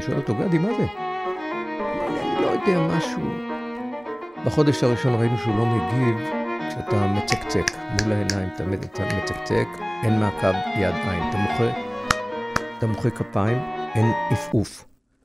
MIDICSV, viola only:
0, 0, Header, 1, 2, 480
1, 0, Start_track
1, 0, Key_signature, -6, "minor"
1, 0, Tempo, 556070
1, 846, Time_signature, 2, 2, 24, 8
1, 2279, Tempo, 573066
1, 4199, Tempo, 555556
1, 5639, Tempo, 583658
1, 8039, Tempo, 562852
1, 12307, End_track
2, 0, Start_track
2, 0, Title_t, "Viola"
2, 0, Program_c, 0, 41
2, 110, Note_on_c, 0, 54, 41
2, 230, Note_off_c, 0, 54, 0
2, 602, Note_on_c, 0, 56, 35
2, 716, Note_off_c, 0, 56, 0
2, 1075, Note_on_c, 0, 54, 50
2, 1187, Note_off_c, 0, 54, 0
2, 1545, Note_on_c, 0, 56, 50
2, 1662, Note_off_c, 0, 56, 0
2, 2031, Note_on_c, 0, 54, 62
2, 2145, Note_off_c, 0, 54, 0
2, 2515, Note_on_c, 0, 51, 48
2, 2627, Note_off_c, 0, 51, 0
2, 2992, Note_on_c, 0, 51, 45
2, 3107, Note_off_c, 0, 51, 0
2, 3475, Note_on_c, 0, 50, 37
2, 3590, Note_off_c, 0, 50, 0
2, 3962, Note_on_c, 0, 54, 44
2, 4072, Note_off_c, 0, 54, 0
2, 4446, Note_on_c, 0, 58, 43
2, 4556, Note_off_c, 0, 58, 0
2, 4917, Note_on_c, 0, 58, 51
2, 5029, Note_off_c, 0, 58, 0
2, 5394, Note_on_c, 0, 58, 55
2, 5507, Note_off_c, 0, 58, 0
2, 5862, Note_on_c, 0, 54, 58
2, 5974, Note_off_c, 0, 54, 0
2, 6343, Note_on_c, 0, 50, 39
2, 6455, Note_off_c, 0, 50, 0
2, 6838, Note_on_c, 0, 54, 39
2, 6951, Note_off_c, 0, 54, 0
2, 7326, Note_on_c, 0, 54, 34
2, 7438, Note_off_c, 0, 54, 0
2, 7561, Note_on_c, 0, 54, 47
2, 7627, Note_off_c, 0, 54, 0
2, 7795, Note_on_c, 0, 54, 42
2, 7860, Note_off_c, 0, 54, 0
2, 8034, Note_on_c, 0, 56, 45
2, 8102, Note_off_c, 0, 56, 0
2, 8271, Note_on_c, 0, 56, 41
2, 8339, Note_off_c, 0, 56, 0
2, 8514, Note_on_c, 0, 58, 54
2, 8582, Note_off_c, 0, 58, 0
2, 8756, Note_on_c, 0, 58, 50
2, 8824, Note_off_c, 0, 58, 0
2, 8998, Note_on_c, 0, 58, 52
2, 9066, Note_off_c, 0, 58, 0
2, 9234, Note_on_c, 0, 58, 46
2, 9302, Note_off_c, 0, 58, 0
2, 9475, Note_on_c, 0, 58, 61
2, 9543, Note_off_c, 0, 58, 0
2, 9702, Note_on_c, 0, 58, 52
2, 9770, Note_off_c, 0, 58, 0
2, 9951, Note_on_c, 0, 59, 50
2, 10019, Note_off_c, 0, 59, 0
2, 10185, Note_on_c, 0, 59, 40
2, 10253, Note_off_c, 0, 59, 0
2, 10419, Note_on_c, 0, 63, 49
2, 10487, Note_off_c, 0, 63, 0
2, 10666, Note_on_c, 0, 63, 44
2, 10734, Note_off_c, 0, 63, 0
2, 10908, Note_on_c, 0, 62, 39
2, 10976, Note_off_c, 0, 62, 0
2, 11168, Note_on_c, 0, 62, 32
2, 11236, Note_off_c, 0, 62, 0
2, 11404, Note_on_c, 0, 66, 46
2, 11472, Note_off_c, 0, 66, 0
2, 11652, Note_on_c, 0, 66, 44
2, 11720, Note_off_c, 0, 66, 0
2, 11883, Note_on_c, 0, 68, 48
2, 11952, Note_off_c, 0, 68, 0
2, 12125, Note_on_c, 0, 68, 45
2, 12193, Note_off_c, 0, 68, 0
2, 12307, End_track
0, 0, End_of_file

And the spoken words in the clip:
שואל אותו, גדי, מה זה? הוא אומר לי, אני לא יודע משהו. בחודש הראשון ראינו שהוא לא מגיב, כשאתה מצקצק מול העיניים, אתה, אתה מצקצק, אין מעקב יד עין. אתה מוחא, אתה מוחא כפיים, אין עפעוף.